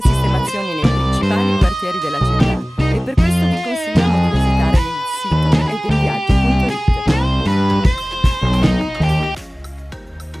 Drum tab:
HH |o-o-o-o-o-o-o-o-|o-o-o-o-o-o-o-o-|o-o-o-o-o-o-o-o-|
SD |-o--o-------o---|----o-------o---|-o--o-------o---|
BD |o-------o-------|o-------o-------|o--o----o-o-----|